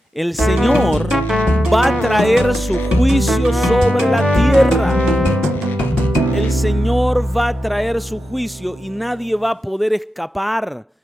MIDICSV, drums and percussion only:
0, 0, Header, 1, 2, 480
1, 0, Start_track
1, 0, Key_signature, 0, "major"
1, 0, Tempo, 360360
1, 517, Time_signature, 4, 2, 24, 8
1, 14396, End_track
2, 0, Start_track
2, 0, Title_t, "Drums"
2, 513, Note_on_c, 9, 70, 77
2, 516, Note_on_c, 9, 60, 58
2, 519, Note_on_c, 9, 74, 58
2, 521, Note_on_c, 9, 63, 27
2, 646, Note_off_c, 9, 70, 0
2, 649, Note_off_c, 9, 60, 0
2, 652, Note_off_c, 9, 74, 0
2, 654, Note_off_c, 9, 63, 0
2, 754, Note_on_c, 9, 63, 28
2, 759, Note_on_c, 9, 60, 31
2, 760, Note_on_c, 9, 70, 26
2, 762, Note_on_c, 9, 65, 60
2, 887, Note_off_c, 9, 63, 0
2, 892, Note_off_c, 9, 60, 0
2, 894, Note_off_c, 9, 70, 0
2, 896, Note_off_c, 9, 65, 0
2, 991, Note_on_c, 9, 63, 84
2, 994, Note_on_c, 9, 75, 56
2, 995, Note_on_c, 9, 70, 26
2, 996, Note_on_c, 9, 73, 62
2, 997, Note_on_c, 9, 60, 54
2, 1004, Note_on_c, 9, 65, 82
2, 1124, Note_off_c, 9, 63, 0
2, 1127, Note_off_c, 9, 75, 0
2, 1128, Note_off_c, 9, 70, 0
2, 1130, Note_off_c, 9, 73, 0
2, 1131, Note_off_c, 9, 60, 0
2, 1137, Note_off_c, 9, 65, 0
2, 1227, Note_on_c, 9, 73, 64
2, 1234, Note_on_c, 9, 70, 60
2, 1235, Note_on_c, 9, 63, 31
2, 1360, Note_off_c, 9, 73, 0
2, 1368, Note_off_c, 9, 63, 0
2, 1368, Note_off_c, 9, 70, 0
2, 1469, Note_on_c, 9, 70, 74
2, 1476, Note_on_c, 9, 60, 58
2, 1476, Note_on_c, 9, 74, 64
2, 1476, Note_on_c, 9, 75, 54
2, 1480, Note_on_c, 9, 65, 81
2, 1481, Note_on_c, 9, 63, 31
2, 1603, Note_off_c, 9, 70, 0
2, 1609, Note_off_c, 9, 60, 0
2, 1609, Note_off_c, 9, 74, 0
2, 1609, Note_off_c, 9, 75, 0
2, 1613, Note_off_c, 9, 65, 0
2, 1615, Note_off_c, 9, 63, 0
2, 1716, Note_on_c, 9, 70, 24
2, 1719, Note_on_c, 9, 60, 32
2, 1722, Note_on_c, 9, 65, 62
2, 1724, Note_on_c, 9, 63, 30
2, 1849, Note_off_c, 9, 70, 0
2, 1852, Note_off_c, 9, 60, 0
2, 1855, Note_off_c, 9, 65, 0
2, 1857, Note_off_c, 9, 63, 0
2, 1952, Note_on_c, 9, 63, 69
2, 1955, Note_on_c, 9, 73, 59
2, 1959, Note_on_c, 9, 66, 64
2, 1960, Note_on_c, 9, 70, 25
2, 1961, Note_on_c, 9, 60, 32
2, 1961, Note_on_c, 9, 61, 70
2, 2086, Note_off_c, 9, 63, 0
2, 2089, Note_off_c, 9, 73, 0
2, 2092, Note_off_c, 9, 66, 0
2, 2093, Note_off_c, 9, 70, 0
2, 2094, Note_off_c, 9, 60, 0
2, 2094, Note_off_c, 9, 61, 0
2, 2194, Note_on_c, 9, 65, 55
2, 2197, Note_on_c, 9, 63, 31
2, 2200, Note_on_c, 9, 60, 31
2, 2200, Note_on_c, 9, 70, 63
2, 2201, Note_on_c, 9, 73, 62
2, 2328, Note_off_c, 9, 65, 0
2, 2330, Note_off_c, 9, 63, 0
2, 2333, Note_off_c, 9, 60, 0
2, 2333, Note_off_c, 9, 70, 0
2, 2334, Note_off_c, 9, 73, 0
2, 2435, Note_on_c, 9, 63, 29
2, 2435, Note_on_c, 9, 65, 89
2, 2436, Note_on_c, 9, 75, 55
2, 2437, Note_on_c, 9, 70, 77
2, 2438, Note_on_c, 9, 74, 64
2, 2439, Note_on_c, 9, 60, 61
2, 2568, Note_off_c, 9, 63, 0
2, 2568, Note_off_c, 9, 65, 0
2, 2569, Note_off_c, 9, 75, 0
2, 2570, Note_off_c, 9, 70, 0
2, 2571, Note_off_c, 9, 74, 0
2, 2572, Note_off_c, 9, 60, 0
2, 2677, Note_on_c, 9, 63, 28
2, 2681, Note_on_c, 9, 60, 31
2, 2681, Note_on_c, 9, 70, 26
2, 2810, Note_off_c, 9, 63, 0
2, 2814, Note_off_c, 9, 60, 0
2, 2814, Note_off_c, 9, 70, 0
2, 2913, Note_on_c, 9, 63, 91
2, 2915, Note_on_c, 9, 65, 62
2, 2915, Note_on_c, 9, 70, 28
2, 2916, Note_on_c, 9, 73, 62
2, 2917, Note_on_c, 9, 60, 51
2, 3046, Note_off_c, 9, 63, 0
2, 3048, Note_off_c, 9, 65, 0
2, 3048, Note_off_c, 9, 70, 0
2, 3049, Note_off_c, 9, 73, 0
2, 3050, Note_off_c, 9, 60, 0
2, 3154, Note_on_c, 9, 73, 64
2, 3155, Note_on_c, 9, 70, 67
2, 3157, Note_on_c, 9, 63, 85
2, 3157, Note_on_c, 9, 65, 84
2, 3159, Note_on_c, 9, 75, 60
2, 3288, Note_off_c, 9, 70, 0
2, 3288, Note_off_c, 9, 73, 0
2, 3290, Note_off_c, 9, 63, 0
2, 3290, Note_off_c, 9, 65, 0
2, 3292, Note_off_c, 9, 75, 0
2, 3390, Note_on_c, 9, 70, 76
2, 3394, Note_on_c, 9, 74, 63
2, 3397, Note_on_c, 9, 60, 63
2, 3404, Note_on_c, 9, 63, 33
2, 3523, Note_off_c, 9, 70, 0
2, 3527, Note_off_c, 9, 74, 0
2, 3530, Note_off_c, 9, 60, 0
2, 3538, Note_off_c, 9, 63, 0
2, 3631, Note_on_c, 9, 70, 26
2, 3643, Note_on_c, 9, 60, 33
2, 3644, Note_on_c, 9, 63, 32
2, 3765, Note_off_c, 9, 70, 0
2, 3776, Note_off_c, 9, 60, 0
2, 3777, Note_off_c, 9, 63, 0
2, 3877, Note_on_c, 9, 70, 25
2, 3877, Note_on_c, 9, 73, 57
2, 3878, Note_on_c, 9, 60, 32
2, 3878, Note_on_c, 9, 61, 78
2, 3880, Note_on_c, 9, 65, 77
2, 3881, Note_on_c, 9, 63, 68
2, 3883, Note_on_c, 9, 75, 56
2, 4010, Note_off_c, 9, 70, 0
2, 4010, Note_off_c, 9, 73, 0
2, 4011, Note_off_c, 9, 60, 0
2, 4011, Note_off_c, 9, 61, 0
2, 4013, Note_off_c, 9, 65, 0
2, 4014, Note_off_c, 9, 63, 0
2, 4016, Note_off_c, 9, 75, 0
2, 4114, Note_on_c, 9, 70, 64
2, 4120, Note_on_c, 9, 60, 30
2, 4122, Note_on_c, 9, 65, 57
2, 4124, Note_on_c, 9, 73, 58
2, 4125, Note_on_c, 9, 63, 78
2, 4247, Note_off_c, 9, 70, 0
2, 4253, Note_off_c, 9, 60, 0
2, 4255, Note_off_c, 9, 65, 0
2, 4257, Note_off_c, 9, 73, 0
2, 4258, Note_off_c, 9, 63, 0
2, 4355, Note_on_c, 9, 70, 81
2, 4358, Note_on_c, 9, 74, 63
2, 4364, Note_on_c, 9, 60, 60
2, 4488, Note_off_c, 9, 70, 0
2, 4491, Note_off_c, 9, 74, 0
2, 4497, Note_off_c, 9, 60, 0
2, 4597, Note_on_c, 9, 65, 62
2, 4602, Note_on_c, 9, 70, 26
2, 4604, Note_on_c, 9, 60, 29
2, 4607, Note_on_c, 9, 63, 26
2, 4730, Note_off_c, 9, 65, 0
2, 4736, Note_off_c, 9, 70, 0
2, 4737, Note_off_c, 9, 60, 0
2, 4740, Note_off_c, 9, 63, 0
2, 4837, Note_on_c, 9, 73, 60
2, 4838, Note_on_c, 9, 70, 26
2, 4841, Note_on_c, 9, 63, 88
2, 4841, Note_on_c, 9, 65, 86
2, 4841, Note_on_c, 9, 75, 55
2, 4845, Note_on_c, 9, 60, 52
2, 4970, Note_off_c, 9, 73, 0
2, 4971, Note_off_c, 9, 70, 0
2, 4974, Note_off_c, 9, 63, 0
2, 4974, Note_off_c, 9, 65, 0
2, 4974, Note_off_c, 9, 75, 0
2, 4978, Note_off_c, 9, 60, 0
2, 5080, Note_on_c, 9, 73, 66
2, 5081, Note_on_c, 9, 70, 66
2, 5085, Note_on_c, 9, 63, 31
2, 5213, Note_off_c, 9, 73, 0
2, 5214, Note_off_c, 9, 70, 0
2, 5218, Note_off_c, 9, 63, 0
2, 5318, Note_on_c, 9, 70, 73
2, 5318, Note_on_c, 9, 75, 59
2, 5321, Note_on_c, 9, 65, 84
2, 5327, Note_on_c, 9, 60, 59
2, 5327, Note_on_c, 9, 74, 64
2, 5329, Note_on_c, 9, 63, 33
2, 5451, Note_off_c, 9, 70, 0
2, 5451, Note_off_c, 9, 75, 0
2, 5455, Note_off_c, 9, 65, 0
2, 5460, Note_off_c, 9, 60, 0
2, 5460, Note_off_c, 9, 74, 0
2, 5463, Note_off_c, 9, 63, 0
2, 5560, Note_on_c, 9, 60, 33
2, 5562, Note_on_c, 9, 65, 58
2, 5562, Note_on_c, 9, 70, 26
2, 5567, Note_on_c, 9, 63, 31
2, 5693, Note_off_c, 9, 60, 0
2, 5695, Note_off_c, 9, 70, 0
2, 5696, Note_off_c, 9, 65, 0
2, 5700, Note_off_c, 9, 63, 0
2, 5801, Note_on_c, 9, 70, 26
2, 5803, Note_on_c, 9, 73, 59
2, 5806, Note_on_c, 9, 63, 70
2, 5807, Note_on_c, 9, 60, 34
2, 5807, Note_on_c, 9, 61, 70
2, 5934, Note_off_c, 9, 70, 0
2, 5937, Note_off_c, 9, 73, 0
2, 5940, Note_off_c, 9, 60, 0
2, 5940, Note_off_c, 9, 61, 0
2, 5940, Note_off_c, 9, 63, 0
2, 6039, Note_on_c, 9, 70, 62
2, 6041, Note_on_c, 9, 60, 29
2, 6043, Note_on_c, 9, 73, 61
2, 6044, Note_on_c, 9, 65, 60
2, 6047, Note_on_c, 9, 63, 33
2, 6172, Note_off_c, 9, 70, 0
2, 6174, Note_off_c, 9, 60, 0
2, 6176, Note_off_c, 9, 73, 0
2, 6178, Note_off_c, 9, 65, 0
2, 6180, Note_off_c, 9, 63, 0
2, 6277, Note_on_c, 9, 70, 81
2, 6278, Note_on_c, 9, 60, 61
2, 6281, Note_on_c, 9, 74, 68
2, 6282, Note_on_c, 9, 75, 54
2, 6285, Note_on_c, 9, 65, 86
2, 6287, Note_on_c, 9, 63, 80
2, 6410, Note_off_c, 9, 70, 0
2, 6411, Note_off_c, 9, 60, 0
2, 6414, Note_off_c, 9, 74, 0
2, 6415, Note_off_c, 9, 75, 0
2, 6418, Note_off_c, 9, 65, 0
2, 6420, Note_off_c, 9, 63, 0
2, 6449, Note_on_c, 9, 63, 67
2, 6516, Note_on_c, 9, 60, 30
2, 6522, Note_on_c, 9, 70, 27
2, 6582, Note_off_c, 9, 63, 0
2, 6606, Note_on_c, 9, 63, 66
2, 6649, Note_off_c, 9, 60, 0
2, 6656, Note_off_c, 9, 70, 0
2, 6739, Note_off_c, 9, 63, 0
2, 6757, Note_on_c, 9, 73, 63
2, 6760, Note_on_c, 9, 65, 78
2, 6762, Note_on_c, 9, 60, 51
2, 6764, Note_on_c, 9, 70, 26
2, 6767, Note_on_c, 9, 63, 89
2, 6890, Note_off_c, 9, 73, 0
2, 6894, Note_off_c, 9, 65, 0
2, 6896, Note_off_c, 9, 60, 0
2, 6898, Note_off_c, 9, 70, 0
2, 6900, Note_off_c, 9, 63, 0
2, 6923, Note_on_c, 9, 64, 79
2, 6993, Note_on_c, 9, 60, 78
2, 6993, Note_on_c, 9, 73, 66
2, 7000, Note_on_c, 9, 75, 62
2, 7001, Note_on_c, 9, 70, 65
2, 7004, Note_on_c, 9, 65, 76
2, 7057, Note_off_c, 9, 64, 0
2, 7084, Note_on_c, 9, 64, 76
2, 7126, Note_off_c, 9, 60, 0
2, 7126, Note_off_c, 9, 73, 0
2, 7134, Note_off_c, 9, 70, 0
2, 7134, Note_off_c, 9, 75, 0
2, 7137, Note_off_c, 9, 65, 0
2, 7217, Note_off_c, 9, 64, 0
2, 7230, Note_on_c, 9, 74, 62
2, 7237, Note_on_c, 9, 61, 77
2, 7238, Note_on_c, 9, 70, 73
2, 7243, Note_on_c, 9, 64, 71
2, 7245, Note_on_c, 9, 66, 97
2, 7363, Note_off_c, 9, 74, 0
2, 7370, Note_off_c, 9, 61, 0
2, 7371, Note_off_c, 9, 70, 0
2, 7377, Note_off_c, 9, 64, 0
2, 7378, Note_off_c, 9, 66, 0
2, 7399, Note_on_c, 9, 64, 68
2, 7476, Note_on_c, 9, 70, 28
2, 7486, Note_on_c, 9, 66, 67
2, 7532, Note_off_c, 9, 64, 0
2, 7609, Note_off_c, 9, 70, 0
2, 7619, Note_off_c, 9, 66, 0
2, 7715, Note_on_c, 9, 75, 59
2, 7717, Note_on_c, 9, 73, 58
2, 7718, Note_on_c, 9, 70, 27
2, 7720, Note_on_c, 9, 61, 74
2, 7722, Note_on_c, 9, 66, 94
2, 7724, Note_on_c, 9, 64, 60
2, 7849, Note_off_c, 9, 75, 0
2, 7850, Note_off_c, 9, 73, 0
2, 7852, Note_off_c, 9, 70, 0
2, 7853, Note_off_c, 9, 61, 0
2, 7855, Note_off_c, 9, 66, 0
2, 7857, Note_off_c, 9, 64, 0
2, 7884, Note_on_c, 9, 64, 91
2, 7955, Note_on_c, 9, 61, 78
2, 7955, Note_on_c, 9, 73, 64
2, 7957, Note_on_c, 9, 66, 74
2, 7957, Note_on_c, 9, 70, 62
2, 8017, Note_off_c, 9, 64, 0
2, 8044, Note_on_c, 9, 64, 70
2, 8088, Note_off_c, 9, 61, 0
2, 8088, Note_off_c, 9, 73, 0
2, 8090, Note_off_c, 9, 66, 0
2, 8090, Note_off_c, 9, 70, 0
2, 8177, Note_off_c, 9, 64, 0
2, 8188, Note_on_c, 9, 70, 86
2, 8193, Note_on_c, 9, 75, 84
2, 8196, Note_on_c, 9, 61, 83
2, 8196, Note_on_c, 9, 66, 93
2, 8197, Note_on_c, 9, 74, 85
2, 8202, Note_on_c, 9, 64, 88
2, 8322, Note_off_c, 9, 70, 0
2, 8326, Note_off_c, 9, 75, 0
2, 8329, Note_off_c, 9, 61, 0
2, 8329, Note_off_c, 9, 66, 0
2, 8330, Note_off_c, 9, 74, 0
2, 8336, Note_off_c, 9, 64, 0
2, 14396, End_track
0, 0, End_of_file